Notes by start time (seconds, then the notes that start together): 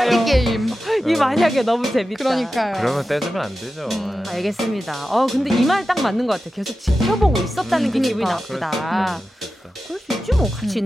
0.11 snare, open hi-hat
0.33 kick
0.46 cross-stick, closed hi-hat
0.68 open hi-hat
0.80 open hi-hat
1.15 closed hi-hat
1.36 snare, open hi-hat
1.49 open hi-hat
1.84 cross-stick, closed hi-hat
2.18 open hi-hat
2.53 closed hi-hat
2.74 open hi-hat
2.87 open hi-hat
3.22 cross-stick, closed hi-hat
3.43 open hi-hat
3.56 open hi-hat
3.90 closed hi-hat
4.25 open hi-hat
4.59 cross-stick, closed hi-hat
4.81 open hi-hat
4.93 open hi-hat
5.28 closed hi-hat
5.50 snare, open hi-hat
5.63 open hi-hat
5.97 cross-stick, closed hi-hat
6.31 open hi-hat
6.66 closed hi-hat
6.87 kick, open hi-hat
7.00 snare, open hi-hat
7.22 kick
7.35 cross-stick, closed hi-hat
7.57 open hi-hat
7.69 open hi-hat
8.04 closed hi-hat
8.26 open hi-hat
8.38 open hi-hat
8.72 cross-stick, closed hi-hat
9.07 open hi-hat
9.41 closed hi-hat
9.75 open hi-hat
10.10 cross-stick, closed hi-hat
10.32 kick, open hi-hat
10.44 open hi-hat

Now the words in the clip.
만약에 게임. 이 만약에 너무 재밌다. 그러니까요. 그러면 떼주면 안 되죠. 음, 예. 알겠습니다. 어 근데 이말 딱 맞는 것 같아. 계속 지켜보고 있었다는 음, 게 기분이 그러니까. 그럴 수 있다. 나쁘다. 그럴 수 있다. 그럴 수 있지 뭐 같이 음.